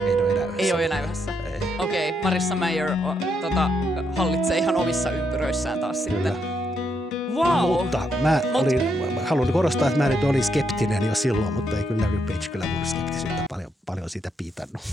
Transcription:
0.00 0.48 G#1 medium
0.00 0.29 G#3 medium
0.00 0.29 F4 soft
0.00 0.93 B4 medium
0.30 0.61 G#3 medium
0.61 0.93 F4 soft
0.92 1.77 G#1 medium
0.92 1.26 G#3 soft
1.27 1.58 F4 soft
1.60 1.91 G#3 soft
1.60 1.75 A#4 medium
1.82 2.28 G#4 medium
1.91 2.22 F4 soft
2.22 3.05 F#1 medium
2.22 2.86 F#3 medium
2.30 2.86 F#4 medium
2.57 2.87 C#4 soft
2.88 3.18 F#3 medium
3.20 3.50 C#4 soft
3.20 3.90 G#4 medium
3.50 4.33 C#2 medium
3.50 3.82 F#3 medium
3.82 4.13 C#4 soft
3.90 4.18 F#4 medium
4.16 4.46 F#3 soft
4.16 4.81 E4 medium
4.47 4.77 C#4 soft
4.78 5.62 B1 medium
4.78 5.09 B3 medium
4.78 6.13 D#4 medium
5.10 5.41 B3 soft
5.42 5.74 B3 soft
5.75 6.06 B3 soft
6.08 6.97 F#2 medium
6.08 6.40 B3 soft
6.08 7.08 F#4 medium
6.42 6.75 B3 soft
6.76 7.10 B3 soft
7.11 7.43 B3 soft
7.43 8.30 B1 medium
7.43 7.78 B3 medium
7.43 8.13 F#4 medium
7.79 8.10 B3 soft
8.11 8.42 B3 soft
8.11 8.79 D#4 medium
8.43 8.76 B3 soft
8.76 9.19 F#2 medium
8.76 9.09 B3 medium
8.76 9.79 F#4 medium
9.10 9.41 B3 soft
9.42 9.84 F#2 medium
9.42 9.73 B3 soft
9.74 10.05 B3 soft
9.79 10.10 D#4 medium
10.05 10.90 G#1 medium
10.05 10.67 G#3 medium
10.11 12.29 G#4 medium
10.38 10.69 D#4 soft
10.69 11.01 G#3 medium
11.01 11.33 D#4 soft
11.34 11.77 D#2 medium
11.34 11.66 G#3 medium
11.67 11.98 D#4 soft
11.99 12.41 D#2 medium
11.99 12.30 G#3 soft
12.30 12.61 D#4 medium
12.63 13.46 E1 medium
12.63 13.24 E3 medium
12.94 13.25 B3 soft
13.26 13.47 E3 medium
13.30 13.47 F#4 medium

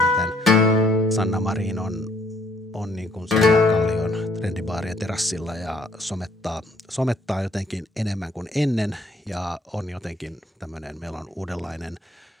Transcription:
0.00 0.48 C#3 medium
0.00 1.91 B4 loud
0.00 0.12 C#5 loud
0.46 3.30 A2 medium
0.46 2.66 A4 medium
3.31 9.94 A2 medium
3.36 9.99 E3 medium
3.41 9.07 A3 soft
3.41 6.46 A4 medium

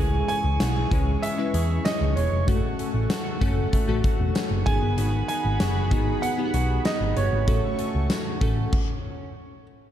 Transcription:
0.00 0.21 C#2 loud
0.00 2.48 E3 medium
0.00 0.85 G#3 medium
0.00 0.29 C#4 medium
0.00 0.85 C#4 medium
0.00 0.85 E4 medium
0.00 2.45 E4 medium
0.00 0.60 G#4 medium
0.00 0.85 G#4 medium
0.00 2.45 G#4 medium
0.00 0.27 G#5 loud
0.00 4.63 C#6 medium
0.28 0.92 C#4 medium
0.28 1.25 G#5 loud
0.28 closed hi-hat medium
0.44 0.56 C#2 loud
0.60 0.84 B1 loud
0.60 0.76 F#4 medium
0.60 snare loud
0.60 closed hi-hat loud
0.60 tambourine medium
0.76 1.53 G#4 medium
0.91 1.15 C#2 medium
0.91 1.35 G#3 medium
0.91 1.35 C#4 medium
0.91 1.85 C#4 medium
0.91 1.35 E4 medium
0.91 1.36 B4 medium
0.91 kick loud
0.91 closed hi-hat medium
1.22 2.16 G#3 medium
1.22 1.87 E5 medium
1.22 closed hi-hat loud
1.38 2.40 G#3 medium
1.38 2.40 C#4 medium
1.38 2.41 E4 medium
1.38 2.41 B4 medium
1.54 1.77 E2 medium
1.54 2.48 G#4 medium
1.54 closed hi-hat medium
1.85 2.79 C#4 medium
1.85 2.17 D#5 medium
1.85 snare loud
1.85 closed hi-hat medium
1.85 tambourine medium
2.01 2.13 C#2 medium
2.16 2.28 E1 loud
2.16 2.48 G#3 medium
2.16 3.06 C#5 medium
2.16 closed hi-hat medium
2.32 2.44 F1 medium
2.47 2.60 F#1 loud
2.47 3.35 A3 medium
2.47 3.72 A3 medium
2.47 3.35 C#4 medium
2.47 3.35 F#4 medium
2.47 3.10 F#4 medium
2.47 3.36 A4 medium
2.47 4.65 A4 medium
2.47 4.65 F#5 medium
2.47 kick loud
2.47 closed hi-hat medium
2.79 3.41 C#4 medium
2.79 closed hi-hat medium
2.94 3.06 A1 medium
3.10 4.04 F#4 medium
3.10 snare loud
3.10 closed hi-hat loud
3.10 tambourine medium
3.41 3.65 F#1 medium
3.41 3.85 A3 medium
3.41 3.85 C#4 medium
3.41 4.34 C#4 medium
3.41 3.85 F#4 medium
3.41 3.85 A4 loud
3.41 kick loud
3.41 closed hi-hat medium
3.73 4.73 A3 medium
3.73 kick medium
3.73 closed hi-hat loud
3.88 4.00 A1 loud
3.88 4.66 A3 medium
3.88 4.66 C#4 medium
3.88 4.65 F#4 medium
3.88 4.67 A4 loud
4.04 4.98 F#4 medium
4.04 kick medium
4.04 closed hi-hat medium
4.19 4.31 E1 medium
4.35 4.73 C#4 medium
4.35 snare loud
4.35 closed hi-hat medium
4.35 tambourine medium
4.51 4.63 F#1 medium
4.66 4.78 G#1 loud
4.66 4.97 D#3 medium
4.66 5.83 B3 medium
4.66 5.83 D#4 medium
4.66 5.83 F#4 medium
4.66 7.45 G#4 medium
4.66 5.83 G#4 medium
4.66 8.69 F#5 medium
4.66 5.25 G#5 loud
4.66 7.45 B5 medium
4.66 kick loud
4.66 closed hi-hat medium
4.82 4.94 G1 loud
4.98 5.21 G#1 loud
4.98 7.48 D#3 medium
4.98 5.60 F#4 medium
4.98 closed hi-hat medium
5.28 5.91 D#4 medium
5.28 6.25 G#5 loud
5.28 closed hi-hat medium
5.45 5.56 G#1 loud
5.60 5.91 F#1 loud
5.60 6.54 F#4 medium
5.60 snare loud
5.60 closed hi-hat loud
5.60 tambourine medium
5.91 6.15 G#1 medium
5.91 6.35 B3 medium
5.91 6.35 D#4 medium
5.91 6.84 D#4 medium
5.91 6.35 F#4 medium
5.91 6.36 G#4 medium
5.91 kick loud
5.91 closed hi-hat medium
6.22 7.16 B3 medium
6.22 6.87 F#5 loud
6.22 closed hi-hat medium
6.38 7.40 B3 medium
6.38 7.40 D#4 medium
6.38 7.41 F#4 medium
6.38 6.45 G4 medium
6.45 7.44 G#4 medium
6.54 6.78 B1 loud
6.54 7.48 F#4 medium
6.54 closed hi-hat medium
6.85 7.54 D#4 medium
6.85 7.18 D#5 loud
6.85 snare loud
6.85 closed hi-hat medium
6.85 tambourine medium
7.01 7.13 G#1 medium
7.17 7.28 G1 loud
7.17 7.47 B3 medium
7.17 9.63 C#5 medium
7.17 closed hi-hat medium
7.32 7.44 G#1 medium
7.47 7.60 A1 loud
7.47 8.35 A3 medium
7.47 8.79 A3 medium
7.47 8.35 C#4 medium
7.47 8.35 F#4 medium
7.47 8.09 F#4 medium
7.47 8.71 A4 medium
7.47 8.36 A4 medium
7.47 8.71 C#6 medium
7.47 kick loud
7.47 closed hi-hat medium
7.79 8.41 C#4 medium
7.79 closed hi-hat medium
7.95 8.07 C#2 medium
8.10 8.79 F#4 medium
8.10 snare loud
8.10 closed hi-hat loud
8.10 tambourine medium
8.41 8.65 A1 medium
8.41 8.72 A3 medium
8.41 8.73 C#4 medium
8.41 9.29 C#4 medium
8.41 8.73 F#4 medium
8.41 8.73 A4 medium
8.41 kick loud
8.41 closed hi-hat medium
8.73 kick loud
8.73 crash medium

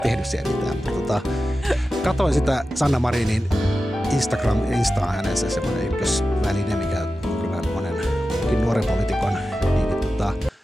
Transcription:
0.00 0.43 C#5 medium
0.00 0.40 G5 medium
0.05 0.44 C#2 medium
0.05 ride medium
0.44 0.83 B1 medium
0.44 0.69 G#3 medium
0.44 0.69 B3 medium
0.44 0.69 F4 medium
0.44 0.69 G4 medium
0.44 hi-hat pedal soft
0.44 ride medium
0.72 ride soft
0.84 1.09 A#1 medium
0.84 1.09 G#3 medium
0.84 1.09 B3 medium
0.84 1.09 F4 medium
0.84 1.09 A#4 medium
0.84 ride medium
1.11 muted upright bass stroke soft
1.24 1.64 C2 medium
1.24 1.49 B3 medium
1.24 1.49 D4 medium
1.24 1.49 E4 medium
1.24 1.49 G4 medium
1.24 ride medium
1.65 1.90 B1 medium
1.65 hi-hat pedal medium
1.65 ride medium
1.91 2.03 B3 medium
1.91 2.03 D4 medium
1.91 2.04 E4 medium
1.91 2.04 G4 medium
1.91 muted upright bass stroke soft
1.91 snare medium
1.91 ride soft
2.04 2.43 C2 medium
2.04 ride soft
2.31 2.43 A3 medium
2.31 2.43 C4 medium
2.31 2.43 E4 medium
2.31 2.43 F#4 medium
2.44 2.69 D2 medium
2.44 high tom soft
2.71 muted upright bass stroke soft
2.71 high tom medium
2.83 3.23 E2 medium
2.83 snare medium
2.83 hi-hat pedal medium
3.12 snare medium
3.24 3.63 F#2 medium
3.24 snare soft
3.51 4.01 G2 medium
3.51 4.01 A3 medium
3.51 4.01 B3 medium
3.51 4.02 D4 medium
3.51 4.02 E4 medium
3.51 kick medium
3.51 crash medium
3.64 4.03 G2 medium
3.93 4.05 G5 medium
4.04 4.43 D2 medium
4.04 4.28 A3 medium
4.04 4.28 B3 medium
4.04 4.28 D4 medium
4.04 4.28 E4 medium
4.04 4.31 F#5 medium
4.04 hi-hat pedal medium
4.04 ride medium
4.31 4.44 D#5 medium
4.31 ride soft
4.43 4.83 B1 medium
4.43 4.68 A3 soft
4.43 4.68 B3 soft
4.43 4.68 D4 soft
4.43 4.68 G4 medium
4.43 4.72 E5 medium
4.43 ride soft
4.73 4.85 G5 loud
4.83 5.08 G1 medium
4.83 5.11 F5 medium
4.83 ride medium
5.11 5.25 E5 medium
5.11 muted upright bass stroke soft
5.24 5.63 A1 medium
5.24 5.48 A3 medium
5.24 5.48 B3 medium
5.24 5.48 D4 medium
5.24 5.49 F4 medium
5.24 5.51 D5 medium
5.24 hi-hat pedal medium
5.24 ride medium
5.50 5.64 C5 medium
5.50 ride soft
5.63 5.88 B1 medium
5.63 5.88 A3 soft
5.63 5.88 B3 soft
5.63 5.88 D4 soft
5.63 5.88 F4 medium
5.63 5.91 B4 medium
5.63 snare soft
5.63 ride soft
5.91 6.04 A4 medium
5.91 muted upright bass stroke soft
5.91 kick medium
6.03 6.42 C2 medium
6.03 7.15 G3 medium
6.03 7.15 B3 medium
6.03 7.15 D4 medium
6.03 6.45 E4 medium
6.03 ride medium
6.07 6.31 G4 medium
6.32 6.44 F#4 medium
6.44 6.82 D2 medium
6.44 6.70 E4 medium
6.44 hi-hat pedal medium
6.44 ride medium
6.70 7.08 E4 medium
6.70 ride soft
6.83 7.22 E2 medium
6.83 ride medium
7.23 7.62 F#2 medium
7.23 8.35 G#3 medium
7.23 8.35 A#3 medium
7.23 8.35 C#4 medium
7.23 8.35 E4 medium
7.23 ride medium
7.63 8.02 E2 medium
7.63 7.90 B4 medium
7.63 ride medium
7.92 8.03 A4 medium
8.03 8.42 C#2 medium
8.03 hi-hat pedal soft
8.03 ride medium
8.07 8.31 A#4 medium
8.30 8.43 B4 medium
8.30 snare medium
8.30 ride medium
8.42 8.68 B1 medium
8.42 9.54 A3 medium
8.42 9.54 B3 medium
8.42 9.54 D4 medium
8.42 9.54 F#4 medium
8.42 ride medium
8.47 8.71 D5 medium
8.69 8.83 C5 medium
8.69 muted upright bass stroke soft
8.82 9.21 A1 medium
8.82 hi-hat pedal medium
8.82 ride medium
8.87 9.11 E5 medium
9.08 9.24 G5 loud
9.08 ride soft
9.22 9.60 G1 medium
9.22 ride medium
9.26 9.50 F#5 medium
9.52 9.63 E5 medium
9.61 9.86 F1 medium
9.61 10.49 A3 medium
9.61 10.49 C4 medium
9.61 10.49 D#4 medium
9.61 9.90 G4 medium
9.61 ride medium
9.66 9.90 D#5 medium
9.87 muted upright bass stroke soft
9.91 9.98 G4 medium
10.01 10.40 A1 medium
10.01 ride medium
10.41 10.49 C2 medium
10.41 hi-hat pedal medium
10.41 ride medium
10.45 10.49 C5 medium

